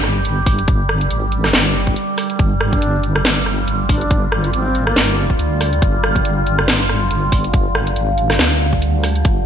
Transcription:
Already playing: G1 D3 G3 G4
0.04 cross-stick
0.25 G1, closed hi-hat
0.46 kick, open hi-hat
0.59 closed hi-hat
0.68 kick, closed hi-hat
0.89 cross-stick
1.01 closed hi-hat
1.11 G#1, closed hi-hat
1.32 closed hi-hat
1.44 cross-stick, snare
1.53 G1, snare, closed hi-hat
1.87 kick
1.96 closed hi-hat
2.18 cross-stick, open hi-hat
2.30 closed hi-hat
2.39 G1 F4, kick, closed hi-hat
2.61 cross-stick
2.73 D4, kick, closed hi-hat
2.82 closed hi-hat
3.03 closed hi-hat
3.16 cross-stick
3.25 snare, closed hi-hat
3.46 cross-stick
3.68 G1, closed hi-hat
3.89 D4, kick, open hi-hat
4.01 closed hi-hat
4.11 kick, closed hi-hat
4.32 cross-stick
4.44 F4, closed hi-hat
4.53 G#1 C4, closed hi-hat
4.75 closed hi-hat
4.87 A#3, cross-stick
4.96 G1, snare, closed hi-hat
5.30 kick
5.39 D2, closed hi-hat
5.61 cross-stick, open hi-hat
5.73 closed hi-hat
5.82 G1, kick, closed hi-hat
6.04 cross-stick
6.16 kick, closed hi-hat
6.25 closed hi-hat
6.47 closed hi-hat
6.59 cross-stick
6.68 snare, closed hi-hat
6.89 cross-stick
7.11 G1, closed hi-hat
7.32 kick, open hi-hat
7.44 closed hi-hat
7.54 kick, closed hi-hat
7.75 cross-stick
7.87 closed hi-hat
7.96 G#1, closed hi-hat
8.18 closed hi-hat
8.30 cross-stick, snare
8.39 D2, snare, closed hi-hat
8.73 kick
8.82 closed hi-hat
9.04 cross-stick, open hi-hat
9.15 closed hi-hat
9.25 G1, kick, closed hi-hat

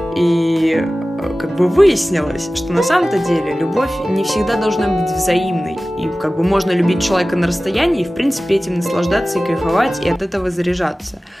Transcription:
Already playing: A2 E3 C#4 E4 A4
0.73 A2 C#4
1.22 E4
1.49 E3 C#4
2.26 E3
2.74 E4 C5
3.01 B2 G4
3.25 C5
3.49 C#3 A4
3.76 D3 C5
4.05 A4
4.24 F#4
4.29 C5
4.52 F#3 A4
4.79 F#4
5.29 A2
5.76 A4
6.03 F#3
6.53 F#4
6.82 A2 E3 C#4 E4 A4
7.31 E4
7.59 E3
8.36 E3
8.85 E4 C5
9.11 E3 G4
9.36 C5
9.61 E4 A4
9.87 D3 C5
10.11 A4

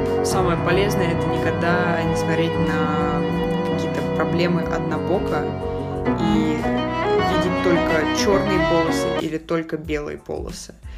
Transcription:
Already playing: F#2 C#3 A#3 F#4 A#4
0.03 C#3
0.17 F#4
0.31 B1 D#3 B4
0.44 B3
0.58 F#2
0.72 F#4
0.86 B1
1.00 B3
1.14 F#2
1.28 F#4
1.42 G#2 E3
1.57 B3
1.71 G#3
1.85 G#4
1.99 G#2
2.12 B3
2.27 G#3
2.41 G#4
2.55 G2 F3
2.69 B3
2.83 G3
2.98 F4
3.13 G2
3.27 B3
3.42 G3
3.57 F4
3.71 F#2 D#3
3.87 B3
4.02 F#3
4.17 F#4
4.32 F#2
4.47 B3
4.61 F#3
4.77 F#4
4.90 F#2 C#3 A#4
5.06 A#3
5.20 C#3
5.34 F#4
5.48 F#2
5.63 A#3
5.78 C#3
5.91 F#4
6.05 B1 B3 B4
6.20 G#3 G#4
6.34 A#3 A#4
6.63 B3 F#4 B4 D#5
6.77 D#4 D#5
6.90 E4 E5
7.05 G#4 G#5
7.19 F#2 F#4 F#5
7.33 D#4 D#5
7.47 C#4 C#5
7.75 B3 D#4 F#4 D#5
7.89 E4 E5
8.02 D#4 D#5
8.18 B3 B4
8.32 C#2 C#4 C#5
8.46 D#4 D#5
8.60 E4 E5
8.87 A#3 C#4 F#4 C#5
9.15 D#4 D#5

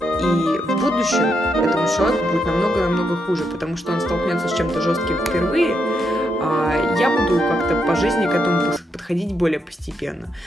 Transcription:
Already playing: D#2 D#6
0.03 D#5
0.23 G3 C4 C5
0.46 D5
0.68 G3 C4 C5 C6
0.81 D5
0.91 D#5
1.11 F2 A3 C4 F5 A5
1.24 G5
1.32 F5
1.54 G2 A#3 D#4 D#5 A#5
1.67 F5
1.76 D#5
1.99 F2 A3 D#4 D5 C6
2.11 C5
2.21 C5
2.45 A#2 C5 D6
2.93 A#3 D4 A#4
3.38 A#3 D4
3.85 F2 A3 F4 A4 D6
3.96 C4 A4
4.07 A3 F4 C5
4.19 C4 A4
4.29 A3 F4 F5 C6
4.40 C4 A4
4.51 A3 F4 E5
4.63 C4 A4
4.74 A3 F4 D5 F6
4.85 C4 A4
4.96 A3 F4 C5
5.07 C4 A4
5.18 A2 A3 F4 D5
5.29 C4 A4 C5
5.40 A3 F4 D5
5.51 C4 A4
5.61 A3 F4 C5 D6
5.73 C4 A4
5.84 A3 F4
5.96 C4 A4
6.07 A3 F4 C6
6.18 C4 A4
6.29 A3 F4
6.39 C4 A4
6.49 A#2 D4 F4 D5 A#5
6.61 A#3 D4
6.72 D4 F4 F5
6.83 A#3 D4
6.95 D4 F4 A#5 D6
7.07 A#3 D4
7.16 D4 F4 A5
7.29 A#3 D4
7.38 D4 F4 G5 C6
7.51 A#3 D4
7.60 D4 F4 F5
7.73 A#3 D4
7.82 D3 D4 F4 G5 A#5
7.94 A#3 D4 F5
8.04 D4 F4 G5
8.15 A#3 D4
8.25 D4 F4 F5 D6
8.38 A#3 D4
8.48 D4 F4
8.59 A#3 D4
8.70 D4 F4 F6

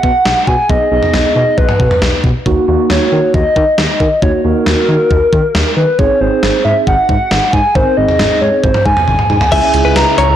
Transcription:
Already playing: F#5
0.03 B2, kick
0.25 B1, snare
0.47 B2 G#5, kick
0.69 B1 B3 D#4 G#4 D#5, kick
0.91 B1 B3 D#4 G#4 D#5
1.03 mid tom
1.14 B1, snare
1.36 B2 D#5
1.58 B1 B4, kick
1.69 mid tom
1.80 B2, kick
1.91 mid tom
2.02 B1, snare
2.24 B2, kick
2.46 D#2 A#3 D#4 F#4, kick
2.68 D#2 A#3 D#4 F#4
2.90 D#2 C#5, snare
3.12 D#3
3.34 D#2 D#5, kick
3.56 D#3, kick
3.78 D#2 D#5, snare
4.00 D#3, kick
4.22 D#2 A#3 D#4 F#4 C#5, kick
4.44 D#2 A#3 D#4 F#4 A#4
4.66 D#2, snare
4.89 D#3
5.11 D#2, kick
5.33 D#3, kick
5.55 D#2, snare
5.76 D#3 B4
5.98 G#1 C4 D#4 G#4 C#5, kick
6.21 G#1 C4 D#4 G#4 C5
6.43 G#1, snare
6.65 G#2 E5
6.87 G#1 F#5, kick
7.09 G#2, kick
7.31 G#1, snare
7.53 G#2 G#5, kick
7.75 G#1 C4 D#4 A#4 C5, kick
7.97 G#1 C4 D#4 G#4 D#5
8.09 mid tom
8.19 G#1, snare
8.41 G#2 C#5
8.63 G#1 C5, kick
8.74 mid tom
8.86 G#2 G#5, kick
8.97 mid tom
9.08 G#1, high tom
9.19 mid tom
9.30 G#2, mid tom
9.41 floor tom
9.52 C#2 C#3 G#3 C#4 E4 G#4 E5 G#5, kick, closed hi-hat, crash
9.74 C#2, closed hi-hat
9.85 C#2 B4
9.96 C#2 A#5, snare, closed hi-hat
10.18 C#2 C#5 A#5, closed hi-hat
10.29 C#2

